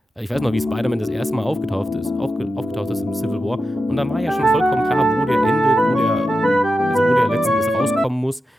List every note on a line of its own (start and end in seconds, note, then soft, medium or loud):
0.34 0.67 D2 medium
0.52 0.65 A3 soft
0.52 0.66 D4 soft
0.52 0.67 F#4 soft
0.67 0.94 A3 soft
0.67 0.95 D4 soft
0.67 0.96 F#4 soft
0.84 1.17 A1 soft
1.02 1.17 A3 soft
1.02 1.17 D4 soft
1.02 1.18 F#4 soft
1.18 1.31 A3 soft
1.18 1.32 D4 soft
1.18 1.32 F#4 soft
1.35 1.68 A2 medium
1.54 1.67 A3 soft
1.54 1.68 C#4 soft
1.54 1.68 E4 soft
1.69 1.96 A3 soft
1.69 1.97 C#4 soft
1.69 1.97 E4 soft
1.86 2.19 E2 soft
2.04 2.19 A3 soft
2.04 2.20 C#4 soft
2.04 2.20 E4 soft
2.21 2.33 A3 soft
2.21 2.34 C#4 soft
2.21 2.34 E4 soft
2.38 2.71 G2 medium
2.55 2.69 G3 soft
2.55 2.70 B3 soft
2.55 2.70 E4 soft
2.71 2.98 G3 soft
2.71 2.99 B3 soft
2.71 2.99 E4 soft
2.87 3.20 G2 medium
3.05 3.22 G3 soft
3.05 3.22 B3 soft
3.05 3.22 E4 soft
3.23 3.35 G3 soft
3.23 3.35 B3 soft
3.23 3.36 E4 soft
3.41 3.73 A2 medium
3.57 3.73 A3 soft
3.57 3.74 B3 soft
3.57 3.75 C#4 soft
3.75 4.01 A3 soft
3.75 4.02 B3 soft
3.75 4.02 C#4 soft
3.90 4.23 E2 medium
4.10 4.24 A3 soft
4.10 4.25 B3 soft
4.10 4.25 C#4 soft
4.25 4.37 A3 soft
4.25 4.38 B3 soft
4.25 4.38 C#4 soft
4.25 4.42 G4 medium
4.41 5.39 D2 medium
4.41 4.58 A4 medium
4.60 4.75 F#4 medium
4.76 4.91 F#3 soft
4.76 4.91 A3 soft
4.76 4.92 D4 soft
4.76 4.92 F#4 medium
4.91 5.25 F#3 soft
4.91 5.25 A3 soft
4.91 5.25 D4 soft
4.91 5.23 A4 medium
5.27 5.42 F#3 soft
5.27 5.42 A3 soft
5.27 5.42 D4 soft
5.27 5.43 B4 medium
5.42 6.40 A2 medium
5.42 5.78 A4 medium
5.77 5.90 E3 soft
5.77 5.90 A3 soft
5.77 5.91 C#4 soft
5.77 5.93 B4 medium
5.92 6.25 E3 soft
5.92 6.25 A3 soft
5.92 6.25 C#4 soft
5.92 6.25 C#5 medium
6.27 6.42 E3 soft
6.27 6.43 A3 soft
6.27 6.43 C#4 medium
6.27 6.44 A4 medium
6.43 7.41 G2 medium
6.43 6.62 B4 loud
6.63 6.77 G4 medium
6.78 6.92 E3 soft
6.78 6.93 G3 soft
6.78 6.92 B3 soft
6.78 6.94 G4 medium
6.94 7.27 E3 soft
6.94 7.27 G3 soft
6.94 7.27 B3 soft
6.94 7.26 B4 loud
7.28 7.44 E3 soft
7.28 7.44 G3 soft
7.28 7.44 B3 soft
7.28 7.44 D5 medium
7.44 8.05 A2 medium
7.44 7.80 C#5 loud
7.78 7.94 A3 soft
7.78 7.94 B3 soft
7.78 7.94 C#4 medium
7.78 7.94 D5 medium
7.95 8.05 A3 soft
7.95 8.05 B3 soft
7.95 8.05 C#4 soft
7.95 8.05 E5 loud